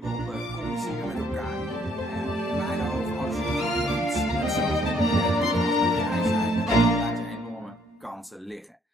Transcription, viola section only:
\new Staff \with { instrumentName = "Viola section" } { \time 3/4 \key bes \major \tempo 4 = 108 << { f'2 g'4~ | g'2 f'4~ | f'2 ees'4 | d'2 ees'8 r8 |
d'8 r2 r8 | } \\ { d'16 d'16 bes16 d'16 d'16 r16 bes16 d'16 c'16 c'16 g16 c'16 | c'16 c'16 a16 c'16 c'16 r16 a16 c'16 c'16 c'16 a16 c'16 | bes16 bes16 f16 bes16 bes16 r16 f16 bes16 c'16 c'16 g16 c'16 | bes16 bes16 f16 bes16 bes16 r16 f16 bes16 c'16 c'16 a16 c'16 |
bes8 r2 r8 | } >> }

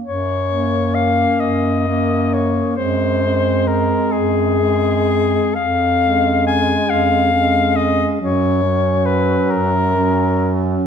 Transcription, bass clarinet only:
\new Staff \with { instrumentName = "Bass clarinet" } { \clef bass \time 6/8 \key fis \major \tempo 4. = 44 fis,4. fis,4. | fis,4. fis,4. | eis,4. eis,4. | fis,4. fis,4. | }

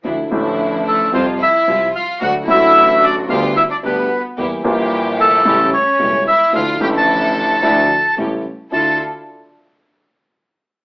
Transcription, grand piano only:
\new Staff \with { instrumentName = "Grand piano" } { \clef bass \time 4/4 \key d \minor \tempo 4 = 111 <d, d f a e'>8 <a,, a, d f a e'>4. <f, c f g f'>8 r8 <c, c f g f'>8 r8 | <d, d fis a fis'>8 <a,, a, d fis a fis'>4. <d, d g b g'>8 r8 <d, d g b g'>8 r8 | <e, e g bes g'>8 <bes,, bes, e g bes g'>4. <a,, a, cis g a e'>8 r8 <e,, e, cis g a e'>8 r8 | <d, d f a e'>8 <a,, a, d f a e'>4. <d, d f a e'>8 r8 <a,, a, cis g a e'>8 r8 |
<d, d' e' f'>8 r2. r8 | }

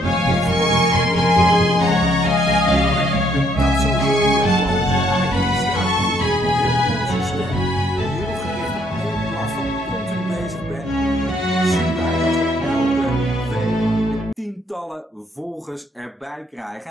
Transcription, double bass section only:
\new Staff \with { instrumentName = "Double bass section" } { \clef bass \time 4/4 \key des \major \tempo 4 = 135 f,,8 f,,8 f,,8 f,,8 f,,8 f,,8 f,,8 f,,8 | des,8 des,8 des,8 des,8 des,8 des,8 des,8 des,8 | \key a \major cis,8 cis,8 cis,8 cis,8 fis,,8 fis,,8 fis,,8 fis,,8 | fis,,8 fis,,8 fis,,8 fis,,8 e,,8 e,,8 e,,8 e,,8 |
fis,,8 fis,,8 fis,,8 fis,,8 e,,8 e,,8 e,,8 e,,8 | a,,8 a,,8 a,,8 a,,8 a,,8 a,,8 a,,8 a,,8 | cis,4 fis,4 e,8 e,4. | cis,4 b,,4 a,,4. r8 | }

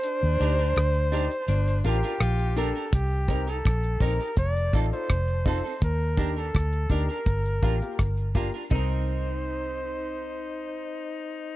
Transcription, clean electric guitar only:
\new Staff \with { instrumentName = "Clean electric guitar" } { \time 4/4 \key c \dorian \tempo 4 = 83 r8 <d' g' bes'>16 <d' g' bes'>16 r8 <d' g' bes'>16 r8. <d' f' bes'>16 <d' f' bes'>16 r8 <d' g' bes'>16 <d' g' bes'>16 | r8 <ees' g' bes'>16 <ees' g' bes'>16 r8 <ees' g' bes'>16 <ees' g' bes'>16 r8 <c' ees' a'>16 r8. <c' ees' a'>16 <c' ees' a'>16 | r8 <d' g' bes'>16 <d' g' bes'>16 r8 <d' g' bes'>16 <d' g' bes'>16 r8 <d' f' bes'>16 r8. <d' f' bes'>16 <d' f' bes'>16 | <c' ees' bes'>1 | }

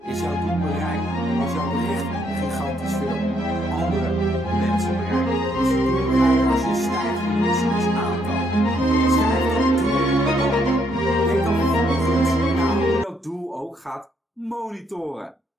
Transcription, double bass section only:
\new Staff \with { instrumentName = "Double bass section" } { \clef bass \time 4/4 \key f \minor \tempo 4 = 110 f,1 | e,1 | f,2 c,2 | f,1 |
ees,2 des,2 | e,1 | }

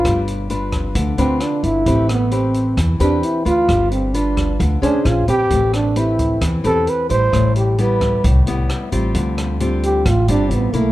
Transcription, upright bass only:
\new Staff \with { instrumentName = "Upright bass" } { \clef bass \time 4/4 \key a \minor \tempo 4 = 132 g,,2 d,8 d,8 r8 g,,8 | a,,2 e,8 e,8 r8 d,8 | g,,2 d,8 d,16 r16 bes,,8 bes,,8 | a,,2 e,8 e,8 r8 a,,8 |
a,,2 c,8 c,8 r8 a,,8 | d,2 a,,8 g,,8 a,,8 b,,8 | }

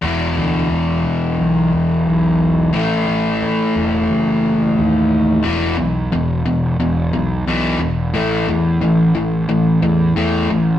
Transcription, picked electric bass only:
\new Staff \with { instrumentName = "Picked electric bass" } { \clef bass \time 4/4 \key a \major \tempo 4 = 89 e,,8 d,8 e,,8 e,,8 b,,8 e,,8 b,,4 | a,,8 a,,8 a,8 e,,8 fis,,4 dis,4 | e,,8 b,,8 e,,8 e,,8 e,,8 b,,8 b,,8 e,,8 | a,,8 e,8 a,,8 a,,8 a,,8 e,8 e,8 a,,8 | }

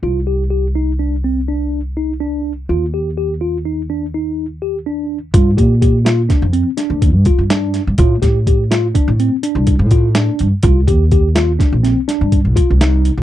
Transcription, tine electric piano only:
\new Staff \with { instrumentName = "Tine electric piano" } { \time 11/8 \key g \minor \tempo 4 = 124 f'8 g'8 g'8 ees'8 d'8 c'8 d'4 ees'8 d'4 | f'8 g'8 g'8 f'8 ees'8 d'8 ees'4 g'8 d'4 | f'8 g'8 g'8 f'8 d'8 c'8 d'4 f'8 d'4 | f'8 g'8 g'8 f'8 d'8 c'8 d'4 f'8 d'4 |
f'8 g'8 g'8 f'8 d'8 c'8 d'4 f'8 ees'4 | }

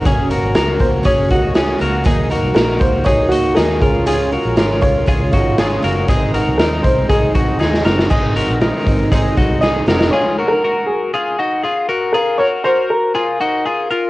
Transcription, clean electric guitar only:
\new Staff \with { instrumentName = "Clean electric guitar" } { \time 4/4 \key ges \lydian \tempo 4 = 119 <des' aes'>8 <ges' bes'>8 <ges' bes'>4 <des' aes'>8 <ees' ges'>8 <des' aes'>8 <ges' bes'>8 | <ees' aes'>8 <ges' bes'>8 <ges' bes'>4 <ees' aes'>8 <ees' ges'>8 <ees' aes'>8 <f' bes'>8 | <f' aes'>8 <ges' bes'>8 <f' bes'>4 <f' aes'>8 <ees' ges'>8 <f' aes'>8 <ges' bes'>8 | <ees' aes'>8 <ges' bes'>8 <ees' bes'>4 <ees' aes'>8 <ees' ges'>8 <ees' aes'>8 <ges' bes'>8 |
<ees' aes'>8 <ges' bes'>8 <ees' bes'>4 <ees' aes'>8 <ees' ges'>8 <ees' aes'>8 <ges' bes'>8 | <f' aes'>8 <ges' bes'>8 <ges' bes'>4 <f' aes'>8 <ees' ges'>8 <f' aes'>8 <ges' bes'>8 | <f' aes'>8 <ges' bes'>8 <ges' bes'>4 <f' aes'>8 <ees' ges'>8 <f' aes'>8 <f' bes'>8 | }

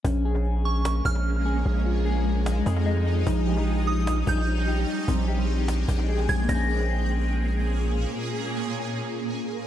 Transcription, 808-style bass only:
\new Staff \with { instrumentName = "808-style bass" } { \clef bass \time 4/4 \key bes \dorian \tempo 4 = 149 bes,,2~ bes,,8 bes,,4. | bes,,2~ bes,,8 f,4. | bes,,2~ bes,,8 bes,,4. | r8 bes,,2 bes,,4 bes,,8 |
bes,,1 | r1 | }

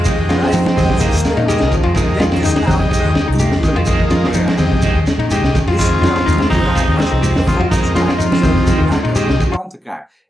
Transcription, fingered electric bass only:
\new Staff \with { instrumentName = "Fingered electric bass" } { \clef bass \time 4/4 \key f \minor \tempo 4 = 125 f,8 f16 r16 f8 f,8. ees,16 r16 bes,8 c,16 r16 f,16~ | f,8 f,8 ees,16 r16 f,8 r16 ees,16 r16 c,8 f,16 r16 f,16~ | f,8 f16 r16 f8 f,8. ees,16 r16 bes,8 c,16 r16 f,16~ | f,8 f,8 ees,16 r16 f,8 r16 ees,16 r16 c,8 f,16 r16 f,16~ |
f,8 f16 r16 f8 f,8. ees,16 r16 bes,8 c,16 r16 f,16 | }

